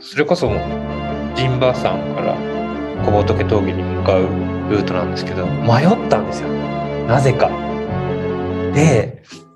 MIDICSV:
0, 0, Header, 1, 7, 480
1, 0, Start_track
1, 0, Tempo, 411523
1, 573, Time_signature, 12, 3, 24, 8
1, 10517, End_track
2, 0, Start_track
2, 0, Title_t, "Violin section"
2, 0, Program_c, 0, 48
2, 570, Note_on_c, 0, 77, 35
2, 796, Note_off_c, 0, 77, 0
2, 831, Note_on_c, 0, 74, 30
2, 1064, Note_off_c, 0, 74, 0
2, 1070, Note_on_c, 0, 77, 32
2, 1299, Note_on_c, 0, 74, 29
2, 1304, Note_off_c, 0, 77, 0
2, 1539, Note_off_c, 0, 74, 0
2, 1546, Note_on_c, 0, 77, 30
2, 1766, Note_off_c, 0, 77, 0
2, 1787, Note_on_c, 0, 74, 28
2, 2023, Note_off_c, 0, 74, 0
2, 2029, Note_on_c, 0, 77, 31
2, 2264, Note_off_c, 0, 77, 0
2, 2270, Note_on_c, 0, 74, 28
2, 2503, Note_on_c, 0, 77, 31
2, 2504, Note_off_c, 0, 74, 0
2, 2724, Note_off_c, 0, 77, 0
2, 2746, Note_on_c, 0, 74, 31
2, 2983, Note_off_c, 0, 74, 0
2, 2986, Note_on_c, 0, 77, 28
2, 3212, Note_on_c, 0, 74, 32
2, 3223, Note_off_c, 0, 77, 0
2, 3456, Note_off_c, 0, 74, 0
2, 3464, Note_on_c, 0, 69, 33
2, 3686, Note_off_c, 0, 69, 0
2, 3695, Note_on_c, 0, 73, 30
2, 3937, Note_off_c, 0, 73, 0
2, 3941, Note_on_c, 0, 69, 31
2, 4173, Note_on_c, 0, 73, 31
2, 4180, Note_off_c, 0, 69, 0
2, 4412, Note_on_c, 0, 69, 29
2, 4417, Note_off_c, 0, 73, 0
2, 4639, Note_off_c, 0, 69, 0
2, 4669, Note_on_c, 0, 73, 28
2, 4905, Note_off_c, 0, 73, 0
2, 4910, Note_on_c, 0, 69, 31
2, 5145, Note_off_c, 0, 69, 0
2, 5162, Note_on_c, 0, 73, 31
2, 5390, Note_off_c, 0, 73, 0
2, 5401, Note_on_c, 0, 69, 33
2, 5614, Note_off_c, 0, 69, 0
2, 5626, Note_on_c, 0, 73, 34
2, 5857, Note_on_c, 0, 69, 31
2, 5862, Note_off_c, 0, 73, 0
2, 6087, Note_on_c, 0, 73, 35
2, 6097, Note_off_c, 0, 69, 0
2, 6332, Note_off_c, 0, 73, 0
2, 6340, Note_on_c, 0, 77, 36
2, 6563, Note_off_c, 0, 77, 0
2, 6567, Note_on_c, 0, 74, 32
2, 6807, Note_on_c, 0, 77, 32
2, 6812, Note_off_c, 0, 74, 0
2, 7038, Note_on_c, 0, 74, 34
2, 7052, Note_off_c, 0, 77, 0
2, 7280, Note_on_c, 0, 77, 30
2, 7287, Note_off_c, 0, 74, 0
2, 7511, Note_off_c, 0, 77, 0
2, 7512, Note_on_c, 0, 74, 31
2, 7764, Note_off_c, 0, 74, 0
2, 7769, Note_on_c, 0, 77, 34
2, 7996, Note_on_c, 0, 74, 32
2, 8012, Note_off_c, 0, 77, 0
2, 8235, Note_on_c, 0, 77, 34
2, 8245, Note_off_c, 0, 74, 0
2, 8467, Note_off_c, 0, 77, 0
2, 8480, Note_on_c, 0, 74, 36
2, 8727, Note_off_c, 0, 74, 0
2, 8731, Note_on_c, 0, 77, 34
2, 8972, Note_off_c, 0, 77, 0
2, 8980, Note_on_c, 0, 74, 38
2, 9207, Note_on_c, 0, 69, 37
2, 9215, Note_off_c, 0, 74, 0
2, 9431, Note_off_c, 0, 69, 0
2, 9446, Note_on_c, 0, 73, 35
2, 9682, Note_on_c, 0, 69, 38
2, 9687, Note_off_c, 0, 73, 0
2, 9925, Note_off_c, 0, 69, 0
2, 9925, Note_on_c, 0, 73, 35
2, 10158, Note_on_c, 0, 69, 33
2, 10166, Note_off_c, 0, 73, 0
2, 10385, Note_off_c, 0, 69, 0
2, 10397, Note_on_c, 0, 73, 33
2, 10517, Note_off_c, 0, 73, 0
2, 10517, End_track
3, 0, Start_track
3, 0, Title_t, "Violin section"
3, 0, Program_c, 1, 48
3, 571, Note_on_c, 1, 65, 34
3, 797, Note_off_c, 1, 65, 0
3, 817, Note_on_c, 1, 62, 30
3, 1057, Note_off_c, 1, 62, 0
3, 1063, Note_on_c, 1, 65, 29
3, 1285, Note_on_c, 1, 62, 31
3, 1300, Note_off_c, 1, 65, 0
3, 1528, Note_on_c, 1, 65, 30
3, 1532, Note_off_c, 1, 62, 0
3, 1756, Note_off_c, 1, 65, 0
3, 1779, Note_on_c, 1, 62, 29
3, 2019, Note_off_c, 1, 62, 0
3, 2022, Note_on_c, 1, 65, 31
3, 2252, Note_on_c, 1, 62, 30
3, 2260, Note_off_c, 1, 65, 0
3, 2495, Note_off_c, 1, 62, 0
3, 2500, Note_on_c, 1, 65, 29
3, 2723, Note_off_c, 1, 65, 0
3, 2734, Note_on_c, 1, 62, 32
3, 2968, Note_on_c, 1, 65, 30
3, 2977, Note_off_c, 1, 62, 0
3, 3214, Note_off_c, 1, 65, 0
3, 3217, Note_on_c, 1, 62, 32
3, 3458, Note_on_c, 1, 66, 36
3, 3459, Note_off_c, 1, 62, 0
3, 3683, Note_off_c, 1, 66, 0
3, 3694, Note_on_c, 1, 69, 30
3, 3937, Note_off_c, 1, 69, 0
3, 3942, Note_on_c, 1, 66, 31
3, 4180, Note_off_c, 1, 66, 0
3, 4185, Note_on_c, 1, 69, 34
3, 4422, Note_off_c, 1, 69, 0
3, 4426, Note_on_c, 1, 66, 31
3, 4644, Note_on_c, 1, 69, 29
3, 4646, Note_off_c, 1, 66, 0
3, 4887, Note_on_c, 1, 66, 32
3, 4892, Note_off_c, 1, 69, 0
3, 5132, Note_on_c, 1, 69, 31
3, 5133, Note_off_c, 1, 66, 0
3, 5363, Note_on_c, 1, 66, 30
3, 5375, Note_off_c, 1, 69, 0
3, 5593, Note_off_c, 1, 66, 0
3, 5601, Note_on_c, 1, 69, 35
3, 5835, Note_on_c, 1, 66, 31
3, 5849, Note_off_c, 1, 69, 0
3, 6063, Note_on_c, 1, 69, 31
3, 6086, Note_off_c, 1, 66, 0
3, 6320, Note_off_c, 1, 69, 0
3, 6320, Note_on_c, 1, 65, 35
3, 6542, Note_on_c, 1, 62, 31
3, 6552, Note_off_c, 1, 65, 0
3, 6776, Note_on_c, 1, 65, 32
3, 6800, Note_off_c, 1, 62, 0
3, 7023, Note_on_c, 1, 62, 33
3, 7036, Note_off_c, 1, 65, 0
3, 7262, Note_on_c, 1, 65, 31
3, 7280, Note_off_c, 1, 62, 0
3, 7502, Note_off_c, 1, 65, 0
3, 7509, Note_on_c, 1, 62, 32
3, 7742, Note_on_c, 1, 65, 36
3, 7763, Note_off_c, 1, 62, 0
3, 7993, Note_on_c, 1, 62, 34
3, 7998, Note_off_c, 1, 65, 0
3, 8243, Note_off_c, 1, 62, 0
3, 8249, Note_on_c, 1, 65, 34
3, 8474, Note_off_c, 1, 65, 0
3, 8499, Note_on_c, 1, 62, 36
3, 8736, Note_off_c, 1, 62, 0
3, 8749, Note_on_c, 1, 65, 34
3, 8973, Note_on_c, 1, 62, 36
3, 8980, Note_off_c, 1, 65, 0
3, 9210, Note_on_c, 1, 66, 42
3, 9212, Note_off_c, 1, 62, 0
3, 9433, Note_off_c, 1, 66, 0
3, 9447, Note_on_c, 1, 69, 36
3, 9688, Note_off_c, 1, 69, 0
3, 9696, Note_on_c, 1, 66, 33
3, 9914, Note_on_c, 1, 69, 36
3, 9932, Note_off_c, 1, 66, 0
3, 10160, Note_off_c, 1, 69, 0
3, 10167, Note_on_c, 1, 66, 35
3, 10390, Note_off_c, 1, 66, 0
3, 10402, Note_on_c, 1, 69, 34
3, 10517, Note_off_c, 1, 69, 0
3, 10517, End_track
4, 0, Start_track
4, 0, Title_t, "Harp"
4, 0, Program_c, 2, 46
4, 570, Note_on_c, 2, 50, 35
4, 821, Note_on_c, 2, 62, 28
4, 1059, Note_on_c, 2, 65, 29
4, 1295, Note_on_c, 2, 69, 32
4, 1529, Note_off_c, 2, 65, 0
4, 1543, Note_on_c, 2, 65, 25
4, 1767, Note_off_c, 2, 62, 0
4, 1781, Note_on_c, 2, 62, 30
4, 2021, Note_on_c, 2, 57, 29
4, 2242, Note_off_c, 2, 62, 0
4, 2256, Note_on_c, 2, 62, 27
4, 2481, Note_off_c, 2, 65, 0
4, 2495, Note_on_c, 2, 65, 29
4, 2717, Note_off_c, 2, 69, 0
4, 2731, Note_on_c, 2, 69, 31
4, 2969, Note_off_c, 2, 65, 0
4, 2983, Note_on_c, 2, 65, 32
4, 3215, Note_off_c, 2, 62, 0
4, 3229, Note_on_c, 2, 62, 28
4, 3455, Note_on_c, 2, 42, 40
4, 3478, Note_off_c, 2, 50, 0
4, 3481, Note_off_c, 2, 65, 0
4, 3484, Note_off_c, 2, 62, 0
4, 3686, Note_on_c, 2, 61, 28
4, 3935, Note_on_c, 2, 66, 30
4, 4160, Note_off_c, 2, 69, 0
4, 4174, Note_on_c, 2, 69, 33
4, 4396, Note_off_c, 2, 66, 0
4, 4410, Note_on_c, 2, 66, 27
4, 4631, Note_off_c, 2, 61, 0
4, 4645, Note_on_c, 2, 61, 29
4, 4890, Note_on_c, 2, 49, 28
4, 5115, Note_off_c, 2, 61, 0
4, 5129, Note_on_c, 2, 61, 30
4, 5355, Note_off_c, 2, 66, 0
4, 5369, Note_on_c, 2, 66, 31
4, 5602, Note_off_c, 2, 69, 0
4, 5616, Note_on_c, 2, 69, 30
4, 5839, Note_off_c, 2, 66, 0
4, 5853, Note_on_c, 2, 66, 29
4, 6084, Note_off_c, 2, 61, 0
4, 6098, Note_on_c, 2, 61, 30
4, 6351, Note_on_c, 2, 50, 37
4, 6352, Note_off_c, 2, 49, 0
4, 6354, Note_off_c, 2, 66, 0
4, 6355, Note_off_c, 2, 42, 0
4, 6357, Note_off_c, 2, 61, 0
4, 6358, Note_off_c, 2, 57, 0
4, 6582, Note_on_c, 2, 62, 29
4, 6822, Note_on_c, 2, 65, 30
4, 7056, Note_off_c, 2, 69, 0
4, 7070, Note_on_c, 2, 69, 35
4, 7288, Note_off_c, 2, 65, 0
4, 7302, Note_on_c, 2, 65, 28
4, 7527, Note_off_c, 2, 62, 0
4, 7541, Note_on_c, 2, 62, 31
4, 7780, Note_on_c, 2, 57, 31
4, 8017, Note_off_c, 2, 62, 0
4, 8031, Note_on_c, 2, 62, 33
4, 8250, Note_off_c, 2, 65, 0
4, 8264, Note_on_c, 2, 65, 33
4, 8498, Note_off_c, 2, 69, 0
4, 8512, Note_on_c, 2, 69, 35
4, 8727, Note_off_c, 2, 65, 0
4, 8741, Note_on_c, 2, 65, 34
4, 8973, Note_off_c, 2, 62, 0
4, 8987, Note_on_c, 2, 62, 33
4, 9218, Note_on_c, 2, 42, 41
4, 9235, Note_off_c, 2, 65, 0
4, 9238, Note_off_c, 2, 50, 0
4, 9238, Note_off_c, 2, 62, 0
4, 9458, Note_on_c, 2, 61, 33
4, 9709, Note_on_c, 2, 66, 35
4, 9935, Note_off_c, 2, 69, 0
4, 9949, Note_on_c, 2, 69, 37
4, 10157, Note_off_c, 2, 66, 0
4, 10171, Note_on_c, 2, 66, 33
4, 10403, Note_off_c, 2, 61, 0
4, 10417, Note_on_c, 2, 61, 35
4, 10517, Note_off_c, 2, 42, 0
4, 10517, Note_off_c, 2, 57, 0
4, 10517, Note_off_c, 2, 61, 0
4, 10517, Note_off_c, 2, 66, 0
4, 10517, Note_off_c, 2, 69, 0
4, 10517, End_track
5, 0, Start_track
5, 0, Title_t, "Viola section"
5, 0, Program_c, 3, 48
5, 584, Note_on_c, 3, 53, 34
5, 804, Note_off_c, 3, 53, 0
5, 821, Note_on_c, 3, 57, 31
5, 1059, Note_off_c, 3, 57, 0
5, 1064, Note_on_c, 3, 53, 28
5, 1301, Note_off_c, 3, 53, 0
5, 1301, Note_on_c, 3, 57, 30
5, 1540, Note_off_c, 3, 57, 0
5, 1548, Note_on_c, 3, 53, 30
5, 1767, Note_off_c, 3, 53, 0
5, 1805, Note_on_c, 3, 57, 30
5, 2032, Note_off_c, 3, 57, 0
5, 2049, Note_on_c, 3, 53, 29
5, 2274, Note_off_c, 3, 53, 0
5, 2289, Note_on_c, 3, 57, 30
5, 2514, Note_off_c, 3, 57, 0
5, 2523, Note_on_c, 3, 53, 30
5, 2735, Note_off_c, 3, 53, 0
5, 2772, Note_on_c, 3, 57, 35
5, 2996, Note_off_c, 3, 57, 0
5, 3015, Note_on_c, 3, 53, 30
5, 3237, Note_off_c, 3, 53, 0
5, 3246, Note_on_c, 3, 57, 31
5, 3473, Note_off_c, 3, 57, 0
5, 3474, Note_on_c, 3, 54, 33
5, 3691, Note_off_c, 3, 54, 0
5, 3705, Note_on_c, 3, 57, 32
5, 3932, Note_on_c, 3, 54, 30
5, 3943, Note_off_c, 3, 57, 0
5, 4176, Note_off_c, 3, 54, 0
5, 4184, Note_on_c, 3, 57, 32
5, 4422, Note_off_c, 3, 57, 0
5, 4423, Note_on_c, 3, 54, 31
5, 4645, Note_off_c, 3, 54, 0
5, 4663, Note_on_c, 3, 57, 31
5, 4882, Note_on_c, 3, 54, 32
5, 4902, Note_off_c, 3, 57, 0
5, 5131, Note_off_c, 3, 54, 0
5, 5135, Note_on_c, 3, 57, 29
5, 5377, Note_off_c, 3, 57, 0
5, 5377, Note_on_c, 3, 54, 31
5, 5601, Note_off_c, 3, 54, 0
5, 5610, Note_on_c, 3, 57, 35
5, 5854, Note_off_c, 3, 57, 0
5, 5862, Note_on_c, 3, 54, 31
5, 6084, Note_on_c, 3, 57, 32
5, 6100, Note_off_c, 3, 54, 0
5, 6327, Note_on_c, 3, 53, 35
5, 6331, Note_off_c, 3, 57, 0
5, 6549, Note_on_c, 3, 57, 34
5, 6555, Note_off_c, 3, 53, 0
5, 6803, Note_off_c, 3, 57, 0
5, 6817, Note_on_c, 3, 53, 32
5, 7046, Note_on_c, 3, 57, 33
5, 7057, Note_off_c, 3, 53, 0
5, 7292, Note_off_c, 3, 57, 0
5, 7292, Note_on_c, 3, 53, 31
5, 7518, Note_off_c, 3, 53, 0
5, 7524, Note_on_c, 3, 57, 32
5, 7756, Note_on_c, 3, 53, 33
5, 7770, Note_off_c, 3, 57, 0
5, 7988, Note_on_c, 3, 57, 34
5, 8005, Note_off_c, 3, 53, 0
5, 8241, Note_off_c, 3, 57, 0
5, 8241, Note_on_c, 3, 53, 33
5, 8470, Note_off_c, 3, 53, 0
5, 8475, Note_on_c, 3, 57, 36
5, 8706, Note_on_c, 3, 53, 34
5, 8724, Note_off_c, 3, 57, 0
5, 8959, Note_off_c, 3, 53, 0
5, 8961, Note_on_c, 3, 57, 35
5, 9196, Note_on_c, 3, 54, 37
5, 9206, Note_off_c, 3, 57, 0
5, 9426, Note_off_c, 3, 54, 0
5, 9442, Note_on_c, 3, 57, 36
5, 9668, Note_on_c, 3, 54, 34
5, 9685, Note_off_c, 3, 57, 0
5, 9915, Note_on_c, 3, 57, 36
5, 9918, Note_off_c, 3, 54, 0
5, 10161, Note_off_c, 3, 57, 0
5, 10169, Note_on_c, 3, 54, 37
5, 10391, Note_off_c, 3, 54, 0
5, 10404, Note_on_c, 3, 57, 36
5, 10517, Note_off_c, 3, 57, 0
5, 10517, End_track
6, 0, Start_track
6, 0, Title_t, "Cello section"
6, 0, Program_c, 4, 48
6, 585, Note_on_c, 4, 38, 37
6, 3419, Note_off_c, 4, 38, 0
6, 3471, Note_on_c, 4, 42, 36
6, 6342, Note_on_c, 4, 38, 40
6, 6343, Note_off_c, 4, 42, 0
6, 9214, Note_off_c, 4, 38, 0
6, 9225, Note_on_c, 4, 42, 43
6, 10517, Note_off_c, 4, 42, 0
6, 10517, End_track
7, 0, Start_track
7, 0, Title_t, "Double bass section"
7, 0, Program_c, 5, 48
7, 573, Note_on_c, 5, 38, 35
7, 1022, Note_off_c, 5, 38, 0
7, 3461, Note_on_c, 5, 30, 38
7, 3907, Note_off_c, 5, 30, 0
7, 6337, Note_on_c, 5, 38, 36
7, 6783, Note_off_c, 5, 38, 0
7, 9198, Note_on_c, 5, 30, 41
7, 9649, Note_off_c, 5, 30, 0
7, 10517, End_track
0, 0, End_of_file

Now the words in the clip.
それこそもう、陣馬山から小仏峠に向かうルートなんですけど、迷ったんですよ。なぜか。で、